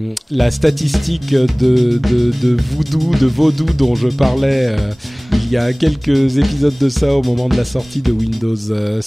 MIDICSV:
0, 0, Header, 1, 3, 480
1, 0, Start_track
1, 0, Tempo, 546448
1, 352, Time_signature, 4, 2, 24, 8
1, 7391, End_track
2, 0, Start_track
2, 0, Title_t, "Fingered electric bass"
2, 0, Program_c, 0, 33
2, 352, Note_on_c, 0, 37, 97
2, 541, Note_off_c, 0, 37, 0
2, 584, Note_on_c, 0, 49, 84
2, 682, Note_off_c, 0, 49, 0
2, 703, Note_on_c, 0, 49, 81
2, 801, Note_off_c, 0, 49, 0
2, 826, Note_on_c, 0, 37, 75
2, 1018, Note_off_c, 0, 37, 0
2, 1062, Note_on_c, 0, 49, 87
2, 1309, Note_on_c, 0, 37, 94
2, 1322, Note_off_c, 0, 49, 0
2, 1500, Note_off_c, 0, 37, 0
2, 1539, Note_on_c, 0, 49, 88
2, 1639, Note_off_c, 0, 49, 0
2, 1664, Note_on_c, 0, 49, 81
2, 1762, Note_off_c, 0, 49, 0
2, 1791, Note_on_c, 0, 37, 92
2, 1981, Note_off_c, 0, 37, 0
2, 2029, Note_on_c, 0, 49, 78
2, 2220, Note_off_c, 0, 49, 0
2, 2270, Note_on_c, 0, 37, 93
2, 2461, Note_off_c, 0, 37, 0
2, 2511, Note_on_c, 0, 49, 96
2, 2606, Note_off_c, 0, 49, 0
2, 2637, Note_on_c, 0, 49, 79
2, 2755, Note_on_c, 0, 37, 101
2, 2768, Note_off_c, 0, 49, 0
2, 2944, Note_off_c, 0, 37, 0
2, 2993, Note_on_c, 0, 49, 97
2, 3183, Note_off_c, 0, 49, 0
2, 3233, Note_on_c, 0, 37, 111
2, 3423, Note_off_c, 0, 37, 0
2, 3466, Note_on_c, 0, 49, 81
2, 3564, Note_off_c, 0, 49, 0
2, 3592, Note_on_c, 0, 49, 78
2, 3687, Note_off_c, 0, 49, 0
2, 3718, Note_on_c, 0, 37, 102
2, 3906, Note_off_c, 0, 37, 0
2, 3950, Note_on_c, 0, 47, 86
2, 4330, Note_off_c, 0, 47, 0
2, 4429, Note_on_c, 0, 47, 94
2, 4526, Note_off_c, 0, 47, 0
2, 4553, Note_on_c, 0, 47, 81
2, 4648, Note_off_c, 0, 47, 0
2, 4672, Note_on_c, 0, 35, 102
2, 4862, Note_off_c, 0, 35, 0
2, 4905, Note_on_c, 0, 47, 96
2, 5098, Note_off_c, 0, 47, 0
2, 5158, Note_on_c, 0, 35, 108
2, 5346, Note_off_c, 0, 35, 0
2, 5389, Note_on_c, 0, 47, 93
2, 5485, Note_off_c, 0, 47, 0
2, 5508, Note_on_c, 0, 47, 81
2, 5605, Note_off_c, 0, 47, 0
2, 5637, Note_on_c, 0, 35, 98
2, 5825, Note_off_c, 0, 35, 0
2, 5866, Note_on_c, 0, 47, 80
2, 6058, Note_off_c, 0, 47, 0
2, 6116, Note_on_c, 0, 35, 100
2, 6304, Note_off_c, 0, 35, 0
2, 6348, Note_on_c, 0, 47, 101
2, 6445, Note_off_c, 0, 47, 0
2, 6468, Note_on_c, 0, 47, 94
2, 6565, Note_off_c, 0, 47, 0
2, 6598, Note_on_c, 0, 35, 91
2, 6786, Note_off_c, 0, 35, 0
2, 6835, Note_on_c, 0, 47, 92
2, 7024, Note_off_c, 0, 47, 0
2, 7080, Note_on_c, 0, 35, 101
2, 7266, Note_off_c, 0, 35, 0
2, 7311, Note_on_c, 0, 47, 96
2, 7391, Note_off_c, 0, 47, 0
2, 7391, End_track
3, 0, Start_track
3, 0, Title_t, "Drums"
3, 349, Note_on_c, 9, 36, 91
3, 352, Note_on_c, 9, 42, 55
3, 436, Note_off_c, 9, 36, 0
3, 439, Note_off_c, 9, 42, 0
3, 462, Note_on_c, 9, 42, 45
3, 550, Note_off_c, 9, 42, 0
3, 581, Note_on_c, 9, 42, 62
3, 669, Note_off_c, 9, 42, 0
3, 707, Note_on_c, 9, 42, 47
3, 794, Note_off_c, 9, 42, 0
3, 826, Note_on_c, 9, 36, 110
3, 828, Note_on_c, 9, 38, 113
3, 914, Note_off_c, 9, 36, 0
3, 915, Note_off_c, 9, 38, 0
3, 955, Note_on_c, 9, 42, 39
3, 1043, Note_off_c, 9, 42, 0
3, 1070, Note_on_c, 9, 46, 64
3, 1157, Note_off_c, 9, 46, 0
3, 1190, Note_on_c, 9, 42, 40
3, 1278, Note_off_c, 9, 42, 0
3, 1298, Note_on_c, 9, 42, 62
3, 1308, Note_on_c, 9, 36, 90
3, 1386, Note_off_c, 9, 42, 0
3, 1396, Note_off_c, 9, 36, 0
3, 1430, Note_on_c, 9, 42, 42
3, 1518, Note_off_c, 9, 42, 0
3, 1549, Note_on_c, 9, 42, 73
3, 1637, Note_off_c, 9, 42, 0
3, 1678, Note_on_c, 9, 42, 40
3, 1766, Note_off_c, 9, 42, 0
3, 1789, Note_on_c, 9, 36, 98
3, 1798, Note_on_c, 9, 38, 104
3, 1877, Note_off_c, 9, 36, 0
3, 1886, Note_off_c, 9, 38, 0
3, 1916, Note_on_c, 9, 42, 48
3, 2003, Note_off_c, 9, 42, 0
3, 2035, Note_on_c, 9, 38, 30
3, 2036, Note_on_c, 9, 46, 67
3, 2123, Note_off_c, 9, 38, 0
3, 2124, Note_off_c, 9, 46, 0
3, 2149, Note_on_c, 9, 42, 36
3, 2237, Note_off_c, 9, 42, 0
3, 2271, Note_on_c, 9, 36, 84
3, 2271, Note_on_c, 9, 42, 64
3, 2359, Note_off_c, 9, 36, 0
3, 2359, Note_off_c, 9, 42, 0
3, 2386, Note_on_c, 9, 42, 45
3, 2474, Note_off_c, 9, 42, 0
3, 2510, Note_on_c, 9, 42, 61
3, 2597, Note_off_c, 9, 42, 0
3, 2636, Note_on_c, 9, 42, 54
3, 2724, Note_off_c, 9, 42, 0
3, 2751, Note_on_c, 9, 36, 96
3, 2759, Note_on_c, 9, 38, 114
3, 2839, Note_off_c, 9, 36, 0
3, 2847, Note_off_c, 9, 38, 0
3, 2877, Note_on_c, 9, 42, 38
3, 2964, Note_off_c, 9, 42, 0
3, 2992, Note_on_c, 9, 46, 71
3, 3080, Note_off_c, 9, 46, 0
3, 3115, Note_on_c, 9, 42, 41
3, 3202, Note_off_c, 9, 42, 0
3, 3226, Note_on_c, 9, 42, 67
3, 3232, Note_on_c, 9, 36, 104
3, 3314, Note_off_c, 9, 42, 0
3, 3320, Note_off_c, 9, 36, 0
3, 3358, Note_on_c, 9, 42, 46
3, 3446, Note_off_c, 9, 42, 0
3, 3472, Note_on_c, 9, 42, 78
3, 3560, Note_off_c, 9, 42, 0
3, 3602, Note_on_c, 9, 42, 46
3, 3690, Note_off_c, 9, 42, 0
3, 3713, Note_on_c, 9, 36, 116
3, 3723, Note_on_c, 9, 38, 98
3, 3801, Note_off_c, 9, 36, 0
3, 3811, Note_off_c, 9, 38, 0
3, 3836, Note_on_c, 9, 42, 46
3, 3924, Note_off_c, 9, 42, 0
3, 3957, Note_on_c, 9, 38, 31
3, 3958, Note_on_c, 9, 46, 65
3, 4045, Note_off_c, 9, 38, 0
3, 4046, Note_off_c, 9, 46, 0
3, 4070, Note_on_c, 9, 42, 46
3, 4157, Note_off_c, 9, 42, 0
3, 4196, Note_on_c, 9, 36, 92
3, 4200, Note_on_c, 9, 42, 61
3, 4283, Note_off_c, 9, 36, 0
3, 4287, Note_off_c, 9, 42, 0
3, 4311, Note_on_c, 9, 42, 42
3, 4399, Note_off_c, 9, 42, 0
3, 4436, Note_on_c, 9, 42, 67
3, 4524, Note_off_c, 9, 42, 0
3, 4557, Note_on_c, 9, 42, 52
3, 4644, Note_off_c, 9, 42, 0
3, 4675, Note_on_c, 9, 36, 115
3, 4679, Note_on_c, 9, 38, 113
3, 4763, Note_off_c, 9, 36, 0
3, 4767, Note_off_c, 9, 38, 0
3, 4804, Note_on_c, 9, 42, 37
3, 4891, Note_off_c, 9, 42, 0
3, 4920, Note_on_c, 9, 46, 67
3, 5008, Note_off_c, 9, 46, 0
3, 5032, Note_on_c, 9, 42, 42
3, 5120, Note_off_c, 9, 42, 0
3, 5144, Note_on_c, 9, 42, 67
3, 5154, Note_on_c, 9, 36, 94
3, 5232, Note_off_c, 9, 42, 0
3, 5242, Note_off_c, 9, 36, 0
3, 5283, Note_on_c, 9, 42, 42
3, 5370, Note_off_c, 9, 42, 0
3, 5403, Note_on_c, 9, 42, 76
3, 5490, Note_off_c, 9, 42, 0
3, 5528, Note_on_c, 9, 42, 42
3, 5616, Note_off_c, 9, 42, 0
3, 5637, Note_on_c, 9, 36, 100
3, 5647, Note_on_c, 9, 38, 107
3, 5725, Note_off_c, 9, 36, 0
3, 5735, Note_off_c, 9, 38, 0
3, 5763, Note_on_c, 9, 42, 43
3, 5851, Note_off_c, 9, 42, 0
3, 5881, Note_on_c, 9, 46, 63
3, 5969, Note_off_c, 9, 46, 0
3, 5996, Note_on_c, 9, 42, 42
3, 6084, Note_off_c, 9, 42, 0
3, 6117, Note_on_c, 9, 36, 87
3, 6119, Note_on_c, 9, 42, 66
3, 6205, Note_off_c, 9, 36, 0
3, 6206, Note_off_c, 9, 42, 0
3, 6232, Note_on_c, 9, 42, 46
3, 6319, Note_off_c, 9, 42, 0
3, 6354, Note_on_c, 9, 42, 60
3, 6442, Note_off_c, 9, 42, 0
3, 6477, Note_on_c, 9, 42, 49
3, 6565, Note_off_c, 9, 42, 0
3, 6595, Note_on_c, 9, 36, 100
3, 6601, Note_on_c, 9, 38, 119
3, 6683, Note_off_c, 9, 36, 0
3, 6689, Note_off_c, 9, 38, 0
3, 6730, Note_on_c, 9, 42, 42
3, 6818, Note_off_c, 9, 42, 0
3, 6844, Note_on_c, 9, 46, 69
3, 6932, Note_off_c, 9, 46, 0
3, 6960, Note_on_c, 9, 42, 44
3, 7048, Note_off_c, 9, 42, 0
3, 7067, Note_on_c, 9, 42, 65
3, 7076, Note_on_c, 9, 36, 104
3, 7155, Note_off_c, 9, 42, 0
3, 7164, Note_off_c, 9, 36, 0
3, 7198, Note_on_c, 9, 42, 43
3, 7286, Note_off_c, 9, 42, 0
3, 7312, Note_on_c, 9, 42, 78
3, 7391, Note_off_c, 9, 42, 0
3, 7391, End_track
0, 0, End_of_file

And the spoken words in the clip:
la statistique de de de voodoo de vaudou dont je parlais euh, il y a quelques épisodes de ça au moment de la sortie de Windows